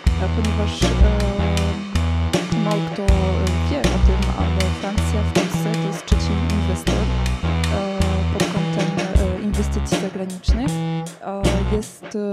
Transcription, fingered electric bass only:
0.06 0.68 E2 medium
0.81 1.27 B1 loud
1.38 1.69 E2 medium
1.95 2.26 E2 loud
2.52 2.83 E3 medium
3.08 3.70 E2 medium
3.84 4.30 B1 loud
4.39 4.71 E2 medium
4.97 5.28 E2 loud
5.54 5.85 E3 medium
6.11 6.73 E2 medium
6.86 7.33 B1 loud
7.43 7.74 E2 medium
8.00 8.31 E2 loud
8.56 8.88 E3 medium
9.15 9.30 E2 medium
9.52 9.83 C#2 medium
10.66 10.98 E3 medium
11.43 11.74 B1 medium

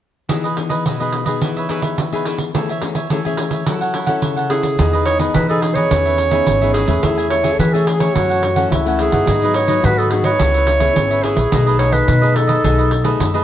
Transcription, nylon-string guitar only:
0.30 0.83 E3 medium
0.30 0.46 B3 soft
0.30 0.46 D#4 soft
0.30 0.47 G#4 medium
0.57 0.95 B3 soft
0.57 0.95 D#4 soft
0.57 0.96 G#4 medium
0.86 1.39 B2 medium
1.01 1.24 B3 medium
1.01 1.24 D#4 medium
1.01 1.24 G#4 medium
1.27 1.65 B3 medium
1.27 1.65 D#4 soft
1.27 1.66 G#4 medium
1.42 1.96 E3 medium
1.69 1.96 B3 medium
1.69 1.96 D#4 soft
1.69 1.97 G#4 medium
1.98 2.52 E3 medium
2.13 2.50 B3 medium
2.13 2.50 D#4 medium
2.13 2.51 G#4 medium
2.54 3.08 E3 medium
2.54 2.71 A3 medium
2.54 2.71 C#4 medium
2.54 2.71 G#4 medium
2.82 2.99 A3 soft
2.82 2.99 C#4 medium
2.82 2.99 G#4 medium
3.11 3.64 E3 medium
3.11 3.19 A3 soft
3.11 3.20 C#4 soft
3.11 3.20 G#4 medium
3.26 3.63 A3 medium
3.26 3.63 C#4 soft
3.26 3.63 G#4 medium
3.67 4.21 F#3 medium
3.67 4.05 C#4 soft
3.67 4.05 E4 soft
3.67 4.05 A4 medium
4.08 4.46 C#4 medium
4.08 4.47 E4 medium
4.08 4.47 A4 medium
4.24 4.77 C#3 medium
4.51 4.77 C#4 soft
4.51 4.77 E4 medium
4.51 4.77 A4 soft
4.79 5.33 E3 soft
4.79 5.06 B3 soft
4.79 5.06 D#4 medium
4.79 5.06 G#4 medium
5.20 5.44 B3 medium
5.20 5.44 D#4 medium
5.20 5.45 G#4 medium
5.35 5.89 B2 medium
5.50 5.73 B3 medium
5.50 5.73 D#4 medium
5.50 5.74 G#4 medium
5.76 6.28 B3 medium
5.76 6.29 D#4 medium
5.76 6.29 G#4 medium
5.92 6.45 E3 soft
6.32 6.56 B3 medium
6.32 6.57 D#4 medium
6.32 6.57 G#4 medium
6.48 7.01 E3 soft
6.62 6.85 B3 medium
6.62 6.86 D#4 medium
6.62 6.86 G#4 medium
6.88 7.40 A3 medium
6.88 7.41 C#4 medium
6.88 7.41 G#4 medium
7.03 7.57 E3 soft
7.44 7.68 A3 medium
7.44 7.68 C#4 medium
7.44 7.69 G#4 medium
7.59 8.00 E3 medium
7.74 7.98 A3 medium
7.74 7.98 C#4 medium
7.74 7.98 G#4 medium
8.01 8.53 E3 medium
8.01 8.53 A3 medium
8.01 8.53 C#4 medium
8.16 8.69 F#2 medium
8.56 8.81 E3 medium
8.56 8.81 A3 medium
8.56 8.81 C#4 medium
8.72 9.25 C#3 soft
8.86 9.09 E3 medium
8.86 9.10 A3 medium
8.86 9.10 C#4 medium
9.12 9.41 F#3 medium
9.12 9.42 B3 medium
9.12 9.42 D#4 medium
9.27 9.81 G#2 medium
9.43 9.66 F#3 medium
9.43 9.66 B3 medium
9.43 9.66 D#4 medium
9.68 10.07 F#3 medium
9.68 10.07 B3 medium
9.68 10.07 D#4 medium
9.84 10.37 D#3 medium
10.12 10.35 F#3 soft
10.12 10.36 B3 medium
10.12 10.36 D#4 medium
10.40 10.93 C#3 medium
10.40 10.78 B3 medium
10.40 10.78 E4 soft
10.40 10.78 G#4 soft
10.81 11.19 B3 medium
10.81 11.19 E4 medium
10.81 11.19 G#4 medium
10.96 11.49 G#2 soft
11.23 11.50 B3 soft
11.23 11.50 E4 medium
11.23 11.50 G#4 medium
11.52 12.05 B2 medium
11.52 11.75 A3 medium
11.52 11.76 D#4 medium
11.52 11.76 G#4 medium
11.79 12.06 A3 medium
11.79 12.06 D#4 soft
11.79 12.06 G#4 medium
12.08 12.61 F#2 medium
12.22 12.60 A3 medium
12.22 12.60 D#4 medium
12.22 12.60 G#4 medium
12.64 13.17 B2 soft
12.64 12.90 A3 medium
12.64 12.90 D#4 medium
12.64 12.91 G#4 medium
13.04 13.29 A3 medium
13.04 13.29 D#4 medium
13.04 13.29 G#4 medium
13.20 13.44 F#2 soft
13.34 13.44 A3 medium
13.34 13.44 D#4 medium
13.34 13.44 G#4 medium

